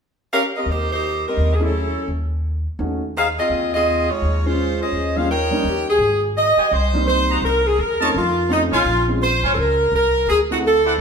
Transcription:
0.32 saxophone section C#4 G4 A#4 F5
0.57 saxophone section C4 G4 A#4 D#5
0.66 upright bass D#2
0.71 saxophone section A#3 D#4 G4 C5
0.92 saxophone section A#3 D#4 G4 C5
1.27 saxophone section G3 C4 D#4 A#4
1.37 upright bass D#2
1.55 saxophone section G#4
1.59 grand piano A3 C#4 E4 G#4
1.64 saxophone section F#3 C#4 E4 A4
2.08 upright bass D#2
2.79 upright bass D#2, grand piano A3 C#4 D#4 F#4
3.17 saxophone section D#4 G#4 C5 F5
3.39 saxophone section C4 F4 G#4 D#5
3.49 upright bass D#2
3.74 saxophone section C4 F4 G#4 D#5
4.10 saxophone section G#3 D#4 F4 C#5
4.22 upright bass D#2
4.44 grand piano G#3 C#4 F4 C5, saxophone section G#3 C#4 F4 C5
4.82 saxophone section C#4 G#4 C5 D#5
4.92 upright bass D#2
5.16 grand piano G3 A#3 C#4 F4, saxophone section C#4 G#4 C5 F5
5.30 saxophone section D#4 A#4 C#5 G5
5.51 grand piano G3 A#3 C#4 D#4
5.64 upright bass D#2
5.68 saxophone section G4
5.90 saxophone section G#4
5.98 upright bass G#1
6.38 saxophone section D#5
6.57 trumpet section G4 C5 D#5 G#5, muted upright bass stroke
6.71 upright bass C2, saxophone section C5
6.93 grand piano G3 A#3 C4 D#4
7.07 saxophone section C5
7.29 trumpet section F#4 C5 D#5 A#5
7.42 upright bass C2, saxophone section A#4
7.67 saxophone section G#4
7.79 upright bass E2, saxophone section A#4
8.00 grand piano A3 C4 C#4 D#4, trumpet section F4 C#5 D#5 A5
8.15 upright bass F2, saxophone section F4
8.48 grand piano A3 C4 C#4 D#4, saxophone section D#4
8.71 upright bass B1, trumpet section F4 A#4 C#5 G#5, saxophone section F4
8.85 upright bass A#1
9.08 grand piano G#3 C4 C#4 F4
9.23 saxophone section C5
9.43 upright bass G#1, trumpet section F4 A#4 C#5 G#5
9.54 upright bass C#2, saxophone section A4
9.59 saxophone section A#4
9.92 upright bass C2, saxophone section A#4
10.27 upright bass D2, saxophone section G#4
10.51 grand piano A3 C4 E4 F#4, saxophone section F#4
10.67 saxophone section A4
10.85 trumpet section E4 C5 D5 F#5

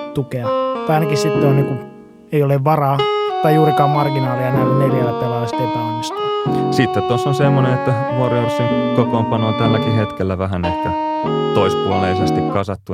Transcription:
Already playing: tenor saxophone D4
0.44 tenor saxophone C4
0.75 tenor saxophone A#3
0.95 tenor saxophone G#3
1.34 grand piano C#3 F#3 A#3 D#4
2.99 tenor saxophone G#4
3.30 tenor saxophone F#4
3.94 tenor saxophone D#4
4.26 tenor saxophone C#4
4.54 grand piano C#3 F#3 A#3 D#4
4.58 tenor saxophone C4
4.89 tenor saxophone A#3
5.53 tenor saxophone D#4
6.11 tenor saxophone G4
6.16 tenor saxophone G#4
6.42 grand piano C#3 F#3, tenor saxophone G#4
6.47 grand piano A#3 D#4, tenor saxophone F#4
7.41 grand piano C#3 F#3 A#3 F#4, tenor saxophone C#4
8.09 tenor saxophone D4
8.69 grand piano B2 A#3 B3 G#4
9.05 tenor saxophone D#4
9.38 tenor saxophone D4
9.64 grand piano D3 A#3 B3 G#4
10.64 tenor saxophone D#4
11.23 grand piano D#3 A#3 C#4 F#4, tenor saxophone G#4
11.91 tenor saxophone F#4
12.19 grand piano D#3 A#3 C#4 D#4
12.50 tenor saxophone C4

